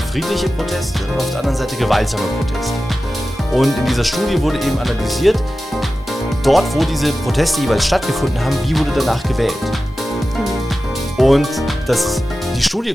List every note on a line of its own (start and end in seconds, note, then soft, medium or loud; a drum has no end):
0.00 0.17 D#1 medium
0.00 0.46 D#4 medium
0.00 0.46 D6 medium
0.00 0.46 G6 medium
0.11 closed hi-hat soft
0.22 0.56 F3 medium
0.22 0.56 D#4 medium
0.22 0.56 F4 medium
0.22 0.56 G#4 medium
0.22 0.56 C5 loud
0.22 open hi-hat loud
0.22 tambourine medium
0.35 0.43 D#1 medium
0.35 tambourine soft
0.46 1.43 F5 medium
0.46 1.43 D#6 medium
0.46 1.43 G#6 medium
0.46 kick loud
0.46 closed hi-hat medium
0.46 tambourine soft
0.59 0.77 F3 loud
0.59 0.77 D#4 medium
0.59 0.77 F4 medium
0.59 0.77 G#4 medium
0.59 0.77 D#5 loud
0.59 closed hi-hat medium
0.59 tambourine soft
0.71 1.02 F1 loud
0.71 open hi-hat loud
0.71 tambourine medium
0.84 kick medium
0.95 kick loud
0.95 clap loud
0.95 closed hi-hat medium
0.95 tambourine soft
1.08 1.39 C2 medium
1.08 1.26 F3 medium
1.08 1.26 D#4 medium
1.08 1.26 F4 medium
1.08 1.26 G#4 medium
1.08 1.26 C5 medium
1.08 tambourine soft
1.20 open hi-hat loud
1.20 tambourine loud
1.33 closed hi-hat medium
1.33 tambourine soft
1.44 1.53 G#1 loud
1.44 1.78 G#3 medium
1.44 2.17 G#3 medium
1.44 1.78 D#4 medium
1.44 1.78 G4 medium
1.44 1.78 G#4 medium
1.44 1.78 C5 loud
1.44 2.17 G5 medium
1.44 3.37 C6 medium
1.44 kick loud
1.44 closed hi-hat medium
1.44 tambourine soft
1.57 closed hi-hat soft
1.57 tambourine soft
1.68 open hi-hat loud
1.68 tambourine medium
1.81 2.12 G#1 medium
1.81 1.99 G#3 medium
1.81 1.99 D#4 medium
1.81 1.99 G4 medium
1.81 1.99 G#4 medium
1.81 1.99 C5 medium
1.81 tambourine soft
1.81 high conga medium
1.93 kick loud
1.93 clap loud
1.93 closed hi-hat medium
1.93 tambourine medium
2.06 closed hi-hat soft
2.17 2.51 A#2 medium
2.17 2.51 D4 medium
2.17 2.52 G#4 medium
2.17 2.52 A#4 medium
2.17 3.38 A#4 medium
2.17 2.51 C5 loud
2.17 3.38 G#5 medium
2.17 4.35 D6 medium
2.17 open hi-hat loud
2.17 tambourine medium
2.30 2.38 A#1 medium
2.30 tambourine soft
2.42 kick loud
2.42 closed hi-hat medium
2.42 tambourine medium
2.55 2.72 A#2 loud
2.55 2.72 D4 medium
2.55 2.72 G#4 medium
2.55 2.72 A#4 medium
2.55 2.72 F5 loud
2.55 closed hi-hat medium
2.55 tambourine soft
2.66 2.97 A#1 loud
2.66 open hi-hat loud
2.66 tambourine medium
2.79 tambourine soft
2.90 kick loud
2.90 clap loud
2.90 closed hi-hat medium
2.90 tambourine soft
3.03 3.34 F1 medium
3.03 3.21 A#2 medium
3.03 3.21 D4 medium
3.03 3.21 G#4 medium
3.03 3.21 A#4 medium
3.03 3.21 C5 medium
3.03 tambourine soft
3.14 open hi-hat loud
3.14 tambourine medium
3.28 closed hi-hat soft
3.28 tambourine soft
3.39 3.48 D#1 loud
3.39 3.74 D#3 medium
3.39 3.74 D#4 medium
3.39 4.36 D#4 medium
3.39 3.74 G4 medium
3.39 3.74 A#4 medium
3.39 3.74 D5 loud
3.39 4.36 G6 medium
3.39 kick loud
3.39 closed hi-hat medium
3.39 tambourine medium
3.52 closed hi-hat soft
3.52 tambourine soft
3.64 open hi-hat loud
3.64 tambourine medium
3.76 4.07 D#1 medium
3.76 3.94 D#3 medium
3.76 3.94 D#4 medium
3.76 3.94 G4 medium
3.76 3.94 A#4 medium
3.76 3.94 D5 medium
3.76 tambourine soft
3.76 high conga medium
3.88 kick loud
3.88 clap loud
3.88 closed hi-hat medium
3.88 tambourine medium
4.01 closed hi-hat soft
4.12 4.47 F3 medium
4.12 4.47 D#4 medium
4.12 4.47 F4 medium
4.12 4.47 G#4 medium
4.12 4.47 C5 loud
4.12 open hi-hat loud
4.12 tambourine medium
4.25 4.33 D#1 medium
4.25 tambourine soft
4.37 5.33 F5 medium
4.37 5.33 D#6 medium
4.37 5.33 G#6 medium
4.37 kick loud
4.37 closed hi-hat medium
4.37 tambourine medium
4.49 4.67 F3 medium
4.49 4.67 D#4 medium
4.49 4.67 F4 medium
4.49 4.67 G#4 medium
4.49 4.67 D#5 loud
4.49 closed hi-hat soft
4.49 tambourine soft
4.61 4.92 F1 loud
4.61 open hi-hat loud
4.61 tambourine loud
4.74 kick medium
4.85 kick loud
4.85 clap loud
4.85 closed hi-hat medium
4.85 tambourine soft
4.99 5.29 C2 medium
4.99 5.16 F3 medium
4.99 5.16 D#4 medium
4.99 5.16 F4 medium
4.99 5.16 G#4 medium
4.99 5.16 C5 medium
4.99 tambourine soft
5.10 open hi-hat loud
5.10 tambourine loud
5.23 closed hi-hat soft
5.23 tambourine soft
5.34 5.43 G#1 medium
5.34 6.07 G#3 medium
5.34 5.69 G#3 medium
5.34 5.69 D#4 medium
5.34 5.69 G4 medium
5.34 5.69 G#4 medium
5.34 5.69 C5 loud
5.34 6.07 G5 medium
5.34 7.28 C6 medium
5.34 kick loud
5.34 closed hi-hat medium
5.34 tambourine medium
5.47 closed hi-hat soft
5.47 tambourine soft
5.58 open hi-hat loud
5.58 tambourine medium
5.72 6.02 G#1 medium
5.72 5.89 G#3 medium
5.72 5.89 D#4 medium
5.72 5.89 G4 medium
5.72 5.89 G#4 medium
5.72 5.89 C5 medium
5.72 tambourine soft
5.72 high conga medium
5.83 kick loud
5.83 clap loud
5.83 closed hi-hat medium
5.83 tambourine medium
5.96 closed hi-hat soft
6.07 6.42 A#2 medium
6.07 6.42 D4 medium
6.07 6.42 G#4 medium
6.07 6.42 A#4 medium
6.07 7.28 A#4 medium
6.07 6.42 C5 medium
6.07 7.28 G#5 medium
6.07 8.25 D6 medium
6.07 open hi-hat loud
6.07 tambourine medium
6.20 6.29 A#1 medium
6.20 tambourine soft
6.32 kick loud
6.32 closed hi-hat medium
6.32 tambourine medium
6.45 6.62 A#2 medium
6.45 6.62 D4 medium
6.45 6.62 G#4 medium
6.45 6.62 A#4 medium
6.45 6.62 F5 loud
6.45 closed hi-hat soft
6.45 tambourine soft
6.56 6.88 A#1 loud
6.56 open hi-hat loud
6.56 tambourine loud
6.70 tambourine soft
6.81 7.27 A#2 medium
6.81 7.27 D4 medium
6.81 7.27 G#4 medium
6.81 7.27 A#4 medium
6.81 7.27 C5 medium
6.81 kick loud
6.81 clap loud
6.81 closed hi-hat medium
6.81 tambourine soft
6.94 7.24 F1 medium
6.94 tambourine soft
7.05 open hi-hat loud
7.05 tambourine medium
7.18 closed hi-hat soft
7.18 tambourine soft
7.29 7.39 D#1 loud
7.29 7.64 D#3 medium
7.29 7.64 D#4 medium
7.29 8.26 D#4 medium
7.29 7.64 G4 medium
7.29 7.64 A#4 medium
7.29 7.64 D5 loud
7.29 8.26 G6 medium
7.29 kick loud
7.29 closed hi-hat medium
7.29 tambourine medium
7.29 shaker soft
7.42 closed hi-hat soft
7.42 tambourine soft
7.54 open hi-hat loud
7.54 tambourine medium
7.54 high woodblock medium
7.54 shaker medium
7.67 7.97 D#1 medium
7.67 7.84 D#3 medium
7.67 7.84 D#4 medium
7.67 7.84 G4 medium
7.67 7.84 A#4 medium
7.67 7.84 D5 medium
7.67 tambourine soft
7.67 high conga medium
7.67 shaker soft
7.78 kick loud
7.78 clap loud
7.78 closed hi-hat medium
7.78 tambourine soft
7.78 shaker soft
7.91 closed hi-hat soft
8.03 8.37 F3 medium
8.03 8.37 D#4 medium
8.03 8.37 F4 medium
8.03 8.37 G#4 medium
8.03 8.37 C5 loud
8.03 open hi-hat loud
8.03 tambourine medium
8.03 shaker medium
8.15 8.24 D#1 medium
8.15 tambourine soft
8.15 high woodblock medium
8.15 shaker soft
8.27 9.24 F5 medium
8.27 9.24 D#6 medium
8.27 9.24 G#6 medium
8.27 kick loud
8.27 closed hi-hat medium
8.27 tambourine medium
8.27 shaker soft
8.40 8.57 F3 medium
8.40 8.57 D#4 medium
8.40 8.57 F4 medium
8.40 8.57 G#4 medium
8.40 8.57 D#5 loud
8.40 closed hi-hat medium
8.40 tambourine soft
8.51 8.83 F1 loud
8.51 open hi-hat loud
8.51 tambourine medium
8.51 shaker medium
8.64 kick medium
8.64 tambourine soft
8.64 shaker soft
8.76 kick loud
8.76 clap loud
8.76 closed hi-hat medium
8.76 tambourine soft
8.76 shaker soft
8.88 9.19 C2 medium
8.88 9.06 F3 medium
8.88 9.06 D#4 medium
8.88 9.06 F4 medium
8.88 9.06 G#4 medium
8.88 9.06 C5 medium
8.88 tambourine soft
9.00 open hi-hat loud
9.00 tambourine loud
9.00 high woodblock medium
9.00 shaker medium
9.13 closed hi-hat soft
9.13 tambourine soft
9.13 shaker soft
9.24 9.34 G#1 loud
9.24 9.59 G#3 medium
9.24 9.97 G#3 medium
9.24 9.59 D#4 medium
9.24 9.59 G4 medium
9.24 9.59 G#4 medium
9.24 9.59 C5 loud
9.24 9.97 G5 medium
9.24 11.18 C6 medium
9.24 kick loud
9.24 closed hi-hat medium
9.24 tambourine medium
9.24 shaker soft
9.37 closed hi-hat soft
9.37 tambourine soft
9.49 open hi-hat loud
9.49 tambourine medium
9.49 high woodblock medium
9.49 shaker medium
9.62 9.92 G#1 medium
9.62 9.79 G#3 medium
9.62 9.79 D#4 medium
9.62 9.79 G4 medium
9.62 9.79 G#4 medium
9.62 9.79 C5 medium
9.62 tambourine soft
9.62 high conga medium
9.62 shaker soft
9.73 kick loud
9.73 clap loud
9.73 closed hi-hat medium
9.73 tambourine medium
9.73 shaker soft
9.86 closed hi-hat soft
9.98 10.32 A#2 medium
9.98 10.32 D4 medium
9.98 10.32 G#4 medium
9.98 10.32 A#4 medium
9.98 11.19 A#4 medium
9.98 10.32 C5 loud
9.98 11.19 G#5 medium
9.98 12.15 D6 medium
9.98 open hi-hat loud
9.98 tambourine medium
9.98 shaker medium
10.10 10.19 A#1 loud
10.10 tambourine soft
10.10 shaker soft
10.22 kick loud
10.22 closed hi-hat medium
10.22 tambourine medium
10.22 shaker soft
10.34 10.53 A#2 loud
10.34 10.53 D4 medium
10.34 10.53 G#4 medium
10.34 10.53 A#4 medium
10.34 10.53 F5 loud
10.34 closed hi-hat medium
10.34 tambourine soft
10.46 10.78 A#1 loud
10.46 open hi-hat loud
10.46 tambourine medium
10.46 shaker medium
10.59 tambourine soft
10.59 shaker soft
10.71 kick loud
10.71 clap loud
10.71 closed hi-hat medium
10.71 tambourine soft
10.71 shaker soft
10.83 11.14 F1 loud
10.83 11.01 A#2 medium
10.83 11.01 D4 medium
10.83 11.01 G#4 medium
10.83 11.01 A#4 medium
10.83 11.01 C5 medium
10.83 tambourine soft
10.95 open hi-hat loud
10.95 tambourine medium
10.95 shaker medium
11.08 closed hi-hat soft
11.08 tambourine soft
11.08 shaker soft
11.20 11.29 D#1 loud
11.20 11.54 D#3 loud
11.20 12.16 D#4 medium
11.20 11.54 D#4 medium
11.20 11.54 G4 medium
11.20 11.54 A#4 medium
11.20 11.54 D5 loud
11.20 12.16 G6 medium
11.20 kick loud
11.20 closed hi-hat medium
11.20 tambourine soft
11.20 shaker soft
11.32 closed hi-hat soft
11.32 tambourine soft
11.44 open hi-hat loud
11.44 tambourine medium
11.44 high woodblock medium
11.44 shaker medium
11.57 11.87 D#1 medium
11.57 11.75 D#3 medium
11.57 11.75 D#4 medium
11.57 11.75 G4 medium
11.57 11.75 A#4 medium
11.57 11.75 D5 medium
11.57 tambourine soft
11.57 high conga medium
11.57 shaker soft
11.68 kick loud
11.68 clap loud
11.68 closed hi-hat medium
11.68 tambourine soft
11.68 shaker soft
11.81 closed hi-hat soft
11.93 12.27 F3 medium
11.93 12.27 D#4 medium
11.93 12.27 F4 medium
11.93 12.27 G#4 medium
11.93 12.27 C5 loud
11.93 open hi-hat loud
11.93 tambourine medium
11.93 shaker medium
12.06 12.14 D#1 medium
12.06 tambourine soft
12.06 high woodblock medium
12.06 shaker soft
12.17 12.68 F5 medium
12.17 12.68 D#6 medium
12.17 12.68 G#6 medium
12.17 kick loud
12.17 closed hi-hat medium
12.17 tambourine soft
12.17 shaker soft
12.30 12.48 F3 loud
12.30 12.48 D#4 medium
12.30 12.48 F4 medium
12.30 12.48 G#4 medium
12.30 12.48 D#5 loud
12.30 closed hi-hat medium
12.30 tambourine soft
12.42 12.68 F1 loud
12.42 open hi-hat loud
12.42 tambourine medium
12.42 shaker medium
12.54 kick medium
12.54 tambourine soft
12.54 shaker soft